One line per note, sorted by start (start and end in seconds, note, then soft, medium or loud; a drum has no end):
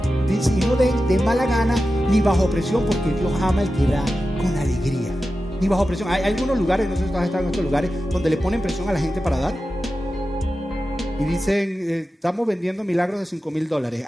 0.00 0.29 C2 loud
0.00 4.61 C3 medium
0.00 0.32 C3 medium
0.00 2.34 C3 medium
0.00 2.32 A#3 medium
0.00 0.35 C4 medium
0.00 2.32 D#4 medium
0.00 2.32 G4 medium
0.00 kick loud
0.00 closed hi-hat medium
0.04 0.33 D#3 medium
0.04 0.33 A#3 medium
0.04 0.32 C4 medium
0.04 0.30 G4 medium
0.31 1.76 A#3 medium
0.31 0.62 C4 medium
0.31 0.61 G4 medium
0.36 0.61 A#3 soft
0.47 0.59 C2 loud
0.60 0.87 C2 loud
0.60 0.90 C3 medium
0.60 0.90 D#3 loud
0.60 0.90 A#3 medium
0.60 0.90 C4 loud
0.60 1.17 G4 medium
0.60 0.87 G4 medium
0.60 1.21 A#4 loud
0.60 snare loud
0.60 closed hi-hat medium
0.60 tambourine medium
0.89 1.28 C2 medium
0.89 1.47 C4 medium
0.89 1.19 C4 medium
0.89 1.18 G4 medium
0.93 1.17 A#3 medium
1.17 1.47 D#3 medium
1.17 1.48 A#3 medium
1.17 1.47 C4 medium
1.17 2.04 G4 medium
1.17 1.36 C5 loud
1.17 kick medium
1.17 closed hi-hat medium
1.22 1.45 G4 medium
1.34 1.77 A#4 loud
1.46 1.73 C2 loud
1.46 3.21 C4 medium
1.46 1.77 C4 soft
1.46 1.76 G4 medium
1.51 1.76 A#3 soft
1.75 2.02 C2 loud
1.75 2.05 C3 medium
1.75 2.05 D#3 loud
1.75 2.40 A#3 medium
1.75 2.06 A#3 medium
1.75 2.05 C4 medium
1.75 2.37 G4 medium
1.75 2.02 G4 medium
1.75 snare loud
1.75 closed hi-hat medium
1.75 tambourine medium
2.03 2.31 C2 loud
2.03 2.34 C4 soft
2.03 2.33 G4 medium
2.03 2.40 G4 medium
2.08 2.34 A#3 medium
2.33 2.60 F1 medium
2.33 2.62 F2 medium
2.33 4.65 F2 medium
2.33 2.63 C3 medium
2.33 2.63 D#3 medium
2.33 4.63 G#3 medium
2.33 2.63 G#3 medium
2.33 2.62 C4 medium
2.33 4.63 D#4 medium
2.33 4.63 F4 medium
2.33 2.60 F4 medium
2.33 4.08 G#4 loud
2.33 kick loud
2.33 closed hi-hat medium
2.61 4.06 G#3 medium
2.61 2.91 G#3 medium
2.61 2.92 C4 soft
2.61 2.91 F4 medium
2.66 2.90 D#3 soft
2.77 2.90 F1 loud
2.90 3.17 F1 medium
2.90 3.20 F2 medium
2.90 3.20 C3 medium
2.90 3.21 D#3 medium
2.90 3.20 G#3 medium
2.90 3.19 C4 medium
2.90 3.49 F4 medium
2.90 3.18 F4 loud
2.90 snare loud
2.90 closed hi-hat medium
2.90 tambourine medium
3.19 3.59 F1 medium
3.19 3.48 G#3 medium
3.19 3.49 C4 medium
3.19 3.77 C4 medium
3.19 3.49 F4 medium
3.23 3.47 D#3 medium
3.48 3.77 D#3 medium
3.48 3.78 G#3 medium
3.48 3.77 C4 medium
3.48 4.36 F4 medium
3.48 kick loud
3.48 closed hi-hat medium
3.52 3.75 F4 medium
3.77 4.04 F1 medium
3.77 4.06 G#3 medium
3.77 4.07 C4 medium
3.77 4.71 C4 medium
3.77 4.06 F4 medium
3.77 kick loud
3.81 4.06 D#3 medium
4.06 4.33 F1 loud
4.06 4.35 F2 medium
4.06 4.36 C3 medium
4.06 4.36 D#3 loud
4.06 4.71 G#3 medium
4.06 4.36 G#3 loud
4.06 4.35 C4 loud
4.06 4.33 F4 loud
4.06 snare loud
4.06 closed hi-hat medium
4.06 tambourine medium
4.34 4.61 F1 loud
4.34 4.66 G#3 medium
4.34 4.65 C4 medium
4.34 4.64 F4 medium
4.34 6.12 F4 medium
4.39 4.66 D#3 soft
4.65 4.90 F1 medium
4.65 6.96 F3 medium
4.65 9.22 C#4 medium
4.65 9.22 F4 medium
4.65 9.22 G4 medium
4.65 6.93 D#5 medium
4.65 kick medium
4.65 closed hi-hat medium
4.94 5.52 C#4 soft
5.08 5.21 F1 loud
5.23 5.48 F1 medium
5.23 5.80 A#3 medium
5.23 snare medium
5.23 closed hi-hat medium
5.52 5.90 F1 medium
5.52 6.38 C#4 soft
5.80 7.54 A#3 medium
5.80 kick medium
5.80 closed hi-hat medium
6.09 6.35 F1 medium
6.09 6.66 G4 medium
6.38 6.63 F1 medium
6.38 7.25 C#4 medium
6.38 snare loud
6.38 closed hi-hat medium
6.67 6.92 F1 medium
6.67 8.39 G4 medium
6.96 7.21 F1 medium
6.96 9.26 F3 medium
6.96 9.24 C#5 medium
6.96 kick medium
6.96 closed hi-hat medium
7.25 7.82 C#4 medium
7.39 7.52 F1 loud
7.53 7.79 F1 medium
7.53 8.11 A#3 medium
7.53 snare loud
7.53 closed hi-hat medium
7.82 8.20 F1 medium
7.82 8.69 C#4 soft
8.11 9.58 A#3 medium
8.11 kick medium
8.11 closed hi-hat medium
8.40 8.65 F1 loud
8.40 8.97 G4 medium
8.40 kick medium
8.69 8.94 F1 loud
8.69 9.84 C#4 medium
8.69 snare medium
8.69 closed hi-hat medium
8.98 9.23 F1 loud
8.98 9.32 G4 medium
9.26 9.52 F1 medium
9.26 11.51 F3 medium
9.26 11.51 C#4 medium
9.26 11.51 A#4 medium
9.26 11.51 C5 medium
9.26 11.51 G#5 medium
9.26 kick medium
9.26 closed hi-hat medium
9.55 10.12 G#4 medium
9.70 9.82 F1 medium
9.84 10.10 F1 medium
9.84 11.51 C#4 medium
9.84 snare loud
9.84 closed hi-hat medium
10.13 10.51 F1 medium
10.13 10.98 G#4 medium
10.41 11.51 G#3 medium
10.41 kick medium
10.41 closed hi-hat medium
10.71 10.96 F1 medium
10.71 11.27 C5 medium
10.99 11.25 F1 medium
10.99 11.51 G#4 medium
10.99 snare loud
10.99 closed hi-hat medium
11.28 11.51 F1 medium
11.28 11.51 C5 medium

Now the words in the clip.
y no den de mala gana ni bajo presión, porque Dios ama el que da con alegría ni bajo presión. Hay, algunos lugares, no sé si tú has estado en estos lugares, donde le ponen presión a la gente para dar. Y dicen, eh, estamos vendiendo milagros de 5 mil dólares.